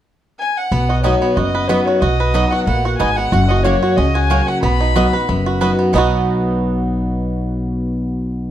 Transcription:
0.39 0.59 G#5 loud
0.57 0.91 F#5 medium
0.71 1.13 B1 medium
0.71 1.34 B2 medium
0.71 1.21 B3 medium
0.89 1.37 F#4 medium
0.89 1.03 D#5 medium
1.03 1.35 F#3 medium
1.03 1.14 B3 medium
1.03 1.36 B3 medium
1.03 1.51 D#4 medium
1.03 1.36 D#4 loud
1.03 1.14 F#4 medium
1.03 1.36 F#4 loud
1.03 1.37 C#5 medium
1.03 1.14 D#5 medium
1.03 1.14 B5 medium
1.22 1.66 B3 medium
1.35 1.78 F#1 medium
1.35 1.99 F#2 medium
1.35 1.87 F#4 medium
1.35 1.69 D#5 medium
1.55 1.99 B4 medium
1.68 2.00 F#3 medium
1.68 1.79 B3 medium
1.68 2.16 B3 medium
1.68 2.01 B3 medium
1.68 2.01 D#4 loud
1.68 1.79 F#4 medium
1.68 2.01 F#4 medium
1.68 1.87 B4 medium
1.68 1.80 D#5 medium
1.68 1.79 B5 loud
1.85 2.01 F#4 medium
1.85 2.02 C#5 medium
2.01 2.43 B1 medium
2.01 2.64 B2 medium
2.01 2.52 F#4 medium
2.01 2.52 D#5 medium
2.20 2.64 B4 medium
2.34 2.65 F#3 loud
2.34 2.44 B3 medium
2.34 2.66 B3 medium
2.34 2.81 D#4 medium
2.34 2.66 D#4 loud
2.34 2.44 F#4 medium
2.34 2.66 F#4 loud
2.34 2.45 D#5 medium
2.34 2.45 B5 loud
2.51 2.85 F#4 medium
2.51 2.65 F#5 medium
2.65 2.95 A#1 medium
2.65 2.98 A#3 medium
2.65 3.14 B3 medium
2.65 2.96 F#5 medium
2.85 3.32 F#4 medium
2.98 3.27 G#1 medium
2.98 3.31 G#2 medium
2.98 3.10 B3 medium
2.98 3.32 D#4 medium
2.98 3.10 F#4 medium
2.98 3.10 D#5 loud
2.98 3.18 G#5 loud
2.98 3.10 B5 medium
3.16 3.33 B3 medium
3.16 3.50 F#5 loud
3.32 3.73 F#1 medium
3.32 3.95 F#2 loud
3.32 3.50 F#4 medium
3.49 3.65 F#4 medium
3.49 3.65 D#5 medium
3.63 3.96 F#3 medium
3.63 3.96 A#3 medium
3.63 3.75 A#3 medium
3.63 3.97 C#4 loud
3.63 3.83 F#4 medium
3.63 3.75 F#4 medium
3.63 3.97 F#4 loud
3.63 3.98 C#5 loud
3.63 3.75 C#5 medium
3.63 3.75 F#5 loud
3.83 4.15 F#4 medium
3.97 4.39 C#2 medium
3.97 4.60 C#3 medium
3.97 4.45 C#4 medium
3.97 4.16 D#5 loud
4.15 4.31 F#4 medium
4.15 4.48 G#5 loud
4.30 4.61 F#3 medium
4.30 4.40 A#3 medium
4.30 4.62 A#3 medium
4.30 4.62 C#4 loud
4.30 4.40 F#4 medium
4.30 4.80 F#4 medium
4.30 4.62 F#4 loud
4.30 4.41 C#5 loud
4.30 4.41 F#5 loud
4.47 4.62 C#4 medium
4.47 4.62 F#5 loud
4.62 5.04 B1 medium
4.62 5.26 B2 loud
4.62 5.10 B3 medium
4.62 5.57 B5 loud
4.81 5.25 D#4 medium
4.96 5.13 F#3 medium
4.96 5.06 B3 medium
4.96 5.13 B3 loud
4.96 5.14 D#4 medium
4.96 5.43 F#4 medium
4.96 5.06 F#4 loud
4.96 5.13 F#4 loud
4.96 5.06 D#5 medium
4.96 5.06 B5 medium
5.13 5.29 D#4 soft
5.13 5.28 F#4 medium
5.13 5.58 B4 medium
5.29 5.70 F#1 medium
5.29 5.91 F#2 medium
5.29 5.76 B3 medium
5.46 5.91 F#4 medium
5.61 5.92 F#3 medium
5.61 5.71 B3 medium
5.61 5.93 B3 medium
5.61 5.93 D#4 medium
5.61 5.71 F#4 medium
5.61 5.93 F#4 loud
5.61 5.94 B4 medium
5.61 5.71 D#5 medium
5.61 5.71 B5 loud
5.79 5.92 B3 medium
5.93 8.51 B1 medium
5.93 8.51 B2 medium
5.93 8.51 F#3 loud
5.93 8.51 B3 medium
5.93 8.51 D#4 loud
5.93 8.51 D#4 medium
5.93 8.51 F#4 medium
5.93 8.51 D#5 medium
5.93 8.51 B5 medium
5.98 8.51 F#4 medium

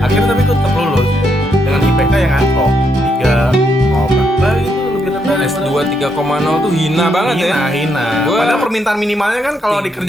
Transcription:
0.00 0.27 G1 loud
0.09 0.38 G2 medium
0.09 0.38 D3 medium
0.09 0.36 G3 medium
0.09 0.37 B3 medium
0.09 0.38 D4 medium
0.09 0.39 G4 medium
0.37 0.74 G1 medium
0.37 0.53 G3 medium
0.37 0.53 B3 medium
0.37 0.52 D4 medium
0.37 0.51 G4 medium
0.53 0.65 G3 soft
0.53 0.66 B3 soft
0.53 0.66 D4 soft
0.53 0.66 G4 medium
0.66 1.10 G2 medium
0.66 1.11 D3 medium
0.66 1.11 G3 medium
0.66 1.10 B3 medium
0.66 1.10 D4 medium
0.66 1.08 G4 medium
0.95 1.42 G1 loud
0.95 1.24 B4 loud
1.09 1.22 G3 soft
1.09 1.23 B3 medium
1.09 1.24 D4 medium
1.09 1.23 G4 medium
1.23 1.39 G3 medium
1.23 1.40 B3 medium
1.23 1.40 D4 medium
1.23 1.39 G4 medium
1.23 1.53 A4 loud
1.40 1.50 G3 soft
1.40 1.51 B3 soft
1.40 1.52 D4 medium
1.40 1.52 G4 medium
1.51 1.75 G1 medium
1.51 1.67 G3 medium
1.51 1.68 B3 medium
1.51 1.68 D4 medium
1.51 1.67 G4 medium
1.68 1.80 G3 soft
1.68 1.81 B3 medium
1.68 1.81 D4 soft
1.68 1.81 G4 medium
1.80 2.05 B1 medium
1.80 2.09 G2 medium
1.80 2.10 D3 medium
1.80 2.08 G3 medium
1.80 2.10 B3 medium
1.80 2.10 D4 medium
1.80 2.23 E4 medium
1.80 2.11 G4 medium
2.09 2.56 C2 loud
2.09 2.37 G3 medium
2.09 2.37 C4 medium
2.09 2.37 E4 medium
2.09 2.38 G4 medium
2.37 2.66 C3 medium
2.37 2.64 G3 medium
2.37 2.65 C4 medium
2.37 2.66 E4 medium
2.37 2.67 G4 medium
2.65 3.02 C2 medium
2.65 2.82 G3 medium
2.65 2.82 C4 medium
2.65 2.81 E4 medium
2.65 2.80 G4 medium
2.81 2.94 C4 soft
2.81 2.94 E4 soft
2.81 2.94 G4 medium
2.94 3.39 C3 medium
2.94 3.39 G3 medium
2.94 3.38 C4 medium
2.94 3.37 E4 medium
2.94 3.36 G4 medium
3.24 3.48 C2 loud
3.24 3.32 A4 loud
3.37 3.50 C4 soft
3.37 3.51 E4 soft
3.37 3.51 G4 medium
3.51 3.82 C3 loud
3.51 3.67 G3 medium
3.51 3.68 C4 medium
3.51 3.67 E4 medium
3.51 3.65 G4 medium
3.67 3.79 C4 soft
3.67 3.80 E4 soft
3.67 3.80 G4 medium
3.79 4.04 D2 loud
3.79 3.96 G3 medium
3.79 3.96 C4 medium
3.79 3.95 E4 medium
3.79 3.94 G4 medium
3.95 4.08 C4 soft
3.95 4.08 E4 soft
3.95 4.09 G4 medium
4.08 4.22 C2 loud
4.08 4.38 C3 medium
4.08 4.36 G3 medium
4.08 4.36 C4 medium
4.08 4.38 E4 medium
4.08 4.11 F#4 loud
4.08 4.70 F#4 medium
4.08 4.38 G4 medium
4.37 4.62 F#1 loud
4.37 4.65 G3 medium
4.37 4.67 C4 medium
4.37 4.67 E4 medium
4.37 4.66 G4 medium
4.65 5.11 G2 medium
4.65 5.11 D3 medium
4.65 5.11 G3 medium
4.65 5.11 B3 medium
4.65 5.10 D4 medium
4.65 5.09 G4 medium
5.10 5.23 G3 soft
5.10 5.23 B3 soft
5.10 5.24 D4 soft
5.10 5.24 G4 soft
5.23 5.52 G2 medium
5.23 5.53 D3 medium
5.23 5.50 G3 medium
5.23 5.52 B3 medium
5.23 5.53 D4 medium
5.23 5.54 G4 medium
5.52 5.68 G3 soft
5.52 5.69 B3 medium
5.52 5.68 D4 medium
5.52 5.66 G4 soft
5.65 5.77 C4 medium
5.65 5.82 D4 soft
5.65 5.81 G4 soft
5.70 5.80 G3 soft
5.70 5.81 B3 soft
5.76 5.82 E4 medium
5.81 5.97 G3 medium
5.81 5.98 B3 medium
5.81 5.97 D4 medium
5.81 5.96 G4 medium
5.97 6.07 G3 soft
5.97 6.09 B3 soft
5.97 6.10 D4 soft
5.97 6.11 G4 soft
6.09 6.25 G3 medium
6.09 6.25 B3 medium
6.09 6.25 D4 medium
6.09 6.23 G4 medium
6.25 6.38 G3 soft
6.25 6.38 B3 soft
6.25 6.38 D4 soft
6.25 6.39 G4 medium
6.38 6.67 G2 medium
6.38 6.68 D3 medium
6.38 6.65 G3 medium
6.38 6.67 B3 medium
6.38 6.66 D4 medium
6.38 6.99 E4 medium
6.38 6.68 G4 medium
6.66 6.93 F#3 medium
6.66 6.94 D4 soft
6.66 6.95 F#4 medium
6.66 6.95 A4 medium
6.94 7.40 F#3 medium
6.94 7.41 D4 medium
6.94 7.40 F#4 medium
6.94 7.38 A4 medium
7.40 7.52 D4 soft
7.40 7.53 F#4 soft
7.40 7.53 A4 soft
7.52 7.80 F#3 medium
7.52 7.81 D4 medium
7.52 7.82 F#4 medium
7.52 7.83 A4 medium
7.81 7.98 F#3 medium
7.81 7.98 D4 medium
7.81 7.97 F#4 medium
7.81 7.96 A4 medium
7.97 8.10 D4 soft
7.97 8.11 F#4 soft
7.97 8.11 A4 medium
8.10 8.27 F#3 medium
8.10 8.27 D4 medium
8.10 8.26 F#4 medium
8.10 8.24 A4 medium
8.25 8.39 D4 soft
8.25 8.39 F#4 soft
8.25 8.39 A4 soft
8.39 8.55 F#3 medium
8.39 8.56 D4 medium
8.39 8.56 F#4 medium
8.39 8.54 A4 medium
8.56 8.66 D4 soft
8.56 8.66 F#4 soft
8.56 8.66 A4 medium

